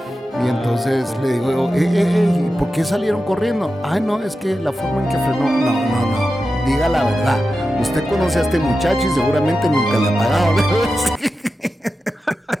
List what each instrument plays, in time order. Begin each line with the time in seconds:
Already playing: harpsichord G#3 C4 F4
0.06 cello section C3, harpsichord C3, violin section G#4 F5, viola section G#4
0.31 cello section C3, harpsichord C3 C4 D#4, bassoon D4, viola section D#4, violin section C5 G5
0.48 bassoon C4
0.61 cello section C3, harpsichord C3, bassoon A#3, viola section G4, violin section D#5
0.88 cello section C3, harpsichord C3, bassoon C4, viola section D#4, violin section C5 G5
1.02 bassoon D4
1.15 cello section C3, harpsichord C3, viola section G4, violin section D#5
1.39 harpsichord G#3 D4, bassoon C4, violin section D5 F5
1.43 cello section F2, harpsichord F2, viola section F4
1.57 bassoon A#3
1.70 cello section F2, harpsichord F2, bassoon G#3, viola section G#4, violin section D5 F5
1.85 bassoon G3
1.97 cello section F2, harpsichord F2, bassoon G#3, viola section F4, violin section D5 F5
2.13 bassoon G3
2.26 harpsichord F2, cello section F2, bassoon F3, viola section G#4, violin section D5 F5
2.41 bassoon D#3
2.51 cello section G2, harpsichord G2 C4 D4, bassoon D3, viola section D4, violin section C5
2.82 cello section G2, harpsichord G2, viola section G4, violin section D5
3.10 cello section G2, harpsichord G2, viola section D4, violin section C5
3.37 cello section G2, harpsichord G2, viola section G4, violin section D5
3.63 cello section G2, harpsichord G2 B3 D4, viola section D4, violin section G5
3.67 violin section B4
3.94 cello section G2, harpsichord G2, viola section G4, violin section D5
4.22 harpsichord G2, cello section G2, viola section D4, violin section B4 G5
4.50 harpsichord G2, cello section G2, viola section G4, violin section D5
4.74 double bass section C2, harpsichord C3 C4 D#4, cello section C3, bassoon G3, violin section G5
4.79 viola section D#4, violin section G5
5.05 bassoon A#3, violin section A#5
5.32 double bass section C3, harpsichord C4, cello section C4, bassoon C4, violin section C6
5.46 bassoon D4, violin section D6
5.60 bassoon D#4, violin section D#6
5.74 bassoon A#3, violin section A#5
5.85 double bass section G1, harpsichord G2 D4 G4, cello section G2, bassoon B3, viola section D4, violin section B5
6.01 bassoon C4, violin section C6
6.15 bassoon D4, violin section D6
6.29 bassoon C4, violin section C6
6.43 double bass section B1, harpsichord B2, cello section B2, viola section B3, bassoon B3, violin section B5
6.70 bassoon B3, violin section B5
6.94 double bass section G#1, harpsichord G#3 C4 C5, violin section G#5
6.98 cello section G#2, harpsichord G#2, bassoon G#3, viola section C4, violin section G#5
7.25 bassoon G3, violin section G5
7.51 double bass section C2, cello section C3, harpsichord C3, bassoon F3, viola section D4, violin section F5
7.80 bassoon D#3, violin section D#5
8.07 double bass section D#2, cello section D#3, harpsichord D#3, bassoon F3, viola section C4, violin section F5
8.21 bassoon G3, violin section G5
8.35 bassoon G#3, violin section G#5
8.61 double bass section C2, cello section C3, harpsichord C3, bassoon A#3, violin section A#5
8.89 bassoon C4, violin section C6
9.16 double bass section G#1, cello section G#2, harpsichord G#2 D#4 C5, bassoon G#3, viola section C4, violin section G#5
9.45 bassoon A#3, violin section A#5
9.73 double bass section G#2, harpsichord G#3, cello section G#3, bassoon C4, violin section C6
9.86 bassoon D4, violin section D6
10.00 bassoon D#4, violin section D#6
10.14 bassoon A#3, violin section A#5
10.25 double bass section G1, cello section G2, harpsichord G2 G4 D5, bassoon B3, viola section D4, violin section B5
10.42 bassoon C4, violin section C6
10.55 bassoon D4, violin section D6
10.69 bassoon C4, violin section C6
10.82 double bass section D2, harpsichord D2, cello section D2, bassoon B3, viola section D4, violin section B5
11.10 bassoon B3, violin section B5